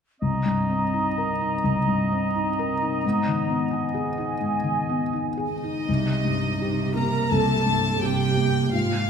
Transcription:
0.20 felt piano C2, clarinet C4, oboe D#5, flute section A#5
0.46 felt piano G2
0.70 felt piano C4
0.94 felt piano D#4
1.18 felt piano A#4
1.41 felt piano D#4
1.64 felt piano C2
1.87 felt piano G2
2.12 felt piano C4
2.35 felt piano D#4
2.59 felt piano A#4
2.82 felt piano D#4
3.04 felt piano G#2, clarinet B3
3.28 felt piano D#3
3.49 felt piano B3
3.71 felt piano D#4, flute section G#5
3.94 felt piano G#4
4.18 felt piano D#4
4.40 felt piano G#2
4.64 felt piano D#3
4.89 felt piano B3
5.13 felt piano D#4
5.37 felt piano G#4
5.50 viola section D#4, violin section D#5
5.63 felt piano D#4
5.88 felt piano C2, cello section C3
6.25 felt piano G2
6.60 cello section C3, felt piano C4 G4
6.96 felt piano A#3, viola section A#4, violin section A#5
7.31 felt piano C2, cello section C3, viola section A4, violin section A5
7.66 felt piano G2
8.01 cello section C3, felt piano C4 G4, viola section G4, violin section G5
8.37 felt piano A#3
8.72 cello section G#2, felt piano G#2, viola section F4, violin section F5

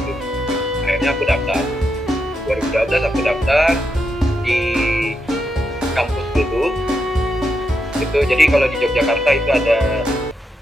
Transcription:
Already playing: fingered electric bass B1, upright piano B3 D4 F#4 B4, alto saxophone C#5
0.20 upright piano B3 D4 F#4 C#5, alto saxophone B4, closed hi-hat, tambourine
0.33 fingered electric bass B1, closed hi-hat
0.47 upright piano B3 D4 F#4 B4, snare, clap, closed hi-hat, tambourine
0.60 muted fingered electric bass stroke
0.73 fingered electric bass A1, upright piano B3 D4 F#4 B4, closed hi-hat, tambourine
1.00 upright piano B3 D4 F#4 B4, alto saxophone B4, snare, closed hi-hat, tambourine
1.27 fingered electric bass B1, upright piano B3 D4 F#4 B4, kick, closed hi-hat, tambourine
1.43 snare
1.54 fingered electric bass C2, upright piano B3 D4 F#4 B4, alto saxophone A4, snare, clap, closed hi-hat, tambourine
1.81 fingered electric bass C#2, upright piano A3 C#4 E4 A4, kick, closed hi-hat, tambourine
1.94 closed hi-hat
2.07 fingered electric bass C#2, alto saxophone F#4, snare, closed hi-hat, tambourine
2.34 upright piano A3 C#4 E4 A4, alto saxophone E4, closed hi-hat, tambourine
2.48 fingered electric bass C#2, closed hi-hat
2.61 upright piano A3 C#4 E4 A4, snare, clap, closed hi-hat, tambourine
2.75 muted fingered electric bass stroke
2.87 fingered electric bass A1, upright piano A3 C#4 E4 A4, alto saxophone G4, closed hi-hat, tambourine
3.14 upright piano A3 C#4 E4 G4, alto saxophone F#4, snare, closed hi-hat, tambourine
3.41 fingered electric bass F#1, upright piano A3 C#4 E4 A4, alto saxophone E4, kick, closed hi-hat, tambourine
3.68 fingered electric bass B1, upright piano A3 C#4 E4 A4, snare, clap, closed hi-hat, tambourine
3.94 fingered electric bass C2, upright piano A3 C#4 E4 A4, alto saxophone F4, kick, closed hi-hat, tambourine
4.08 closed hi-hat
4.21 fingered electric bass C#2, upright piano G#3 C#4 F4 G#4, kick, snare, closed hi-hat, tambourine
4.49 upright piano G#3 C#4 F4 G#4, alto saxophone C5, closed hi-hat, tambourine
4.62 fingered electric bass C#2, closed hi-hat
4.75 fingered electric bass G#1, upright piano G#3 C#4 F4 G#4, snare, clap, closed hi-hat, tambourine
5.02 fingered electric bass C#3, upright piano G#3 C#4 F4 G#4, closed hi-hat, tambourine
5.28 upright piano G#3 C#4 F4 G#4, alto saxophone A#4, snare, closed hi-hat, tambourine
5.55 fingered electric bass C#2, upright piano G#3 C#4 F4 G#4, kick, closed hi-hat, tambourine
5.70 snare
5.82 fingered electric bass E1, upright piano G#3 C#4 F4 G#4, alto saxophone A#4, snare, clap, closed hi-hat, tambourine
6.08 fingered electric bass F1, upright piano G#3 C#4 F4 G#4, alto saxophone G#4, kick, closed hi-hat, tambourine
6.34 fingered electric bass F#1, upright piano A3 C#4 F#4 A4, alto saxophone F#4, kick, snare, closed hi-hat, tambourine
6.62 upright piano A3 C#4 F#4 A4, closed hi-hat
6.76 fingered electric bass F#1, closed hi-hat
6.89 upright piano A3 C#4 F#4 B4, snare, clap, closed hi-hat, tambourine
7.02 muted fingered electric bass stroke
7.15 fingered electric bass A1, upright piano A3 C#4 F#4 A4, kick, closed hi-hat, tambourine
7.42 upright piano A3 C#4 F#4 A4, snare, closed hi-hat, tambourine
7.68 fingered electric bass F#1, upright piano A3 C#4 F#4 A4, alto saxophone E4, kick, closed hi-hat, tambourine
7.82 snare
7.94 fingered electric bass A1, upright piano A3 C#4 F#4 A4, snare, clap, closed hi-hat, tambourine
8.21 fingered electric bass A#1, upright piano A3 C#4 F#4 B4, alto saxophone F#4, kick, closed hi-hat, tambourine
8.35 closed hi-hat
8.47 fingered electric bass B1, upright piano B3 D4 F#4 B4, alto saxophone C#5, kick, snare, closed hi-hat, tambourine
8.73 upright piano B3 D4 F#4 B4, alto saxophone B4, closed hi-hat, tambourine
8.88 fingered electric bass B1, closed hi-hat
9.01 upright piano B3 D4 F#4 B4, snare, clap, closed hi-hat, tambourine
9.15 muted fingered electric bass stroke
9.27 fingered electric bass A1, upright piano B3 D4 F#4 D5, closed hi-hat, tambourine
9.53 upright piano B3 D4 F#4 A4, alto saxophone B4, snare, closed hi-hat, tambourine
9.80 fingered electric bass B1, upright piano B3 D4 F#4 C#5, kick, closed hi-hat, tambourine
9.94 snare
10.06 fingered electric bass C2, upright piano B3 D4 F#4 B4, alto saxophone A4, snare, clap, closed hi-hat, tambourine

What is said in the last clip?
gitu. Akhirnya aku daftar. 2012 aku daftar di kampus dulu itu jadi kalau di Yogyakarta itu ada